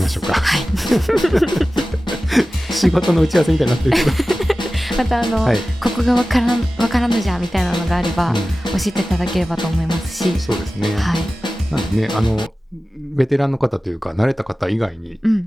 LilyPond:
\new DrumStaff \with { instrumentName = "Drums" } \drummode { \time 4/4 \tempo 4 = 192 <hho bd>8 sn8 <hho bd>8 sn8 <hho bd>8 sn8 <hho bd>8 sn8 | <hho bd>8 sn8 <hho bd>8 sn8 <hho bd>8 sn8 <hho bd>8 sn8 | <cymc bd>8 sn8 <bd cymr>8 sn8 <bd cymr>8 sn8 <bd cymr>8 sn8 | <bd cymr>8 sn8 <bd cymr>8 sn8 <bd cymr>8 sn8 <bd cymr>8 sn8 |
<bd cymr>8 sn8 <bd cymr>8 sn8 <bd cymr>8 sn8 <bd cymr>8 sn8 | <bd cymr>8 sn8 <bd cymr>8 sn8 <bd cymr>8 sn8 <bd cymr>8 sn8 | <cymc bd>8 sn8 <cymc bd>8 sn16 bd16 <cymc bd>8 sn8 <cymc bd>8 sn16 bd16 | <cymc bd>8 sn8 <cymc bd>8 sn16 bd16 <cymc bd>8 sn8 <cymc bd>8 sn16 bd16 |
<cymc bd>8 sn8 <cymc bd>8 sn16 bd16 <cymc bd>8 sn8 <cymc bd>8 sn16 bd16 | <cymc bd>8 sn8 <cymc bd>8 sn16 bd16 <cymc bd>8 sn8 <bd sn>8 sn8 | }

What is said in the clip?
やっていきましょうかはい。仕事の打ち合わせみたいになってるけど。またあの、はいここがわからん、わからぬじゃみたいなのがあれば、うん教えていただければと思いますし。そうですね。はい。なんでね、あの、ベテランの方というか、慣れた方以外に、うん。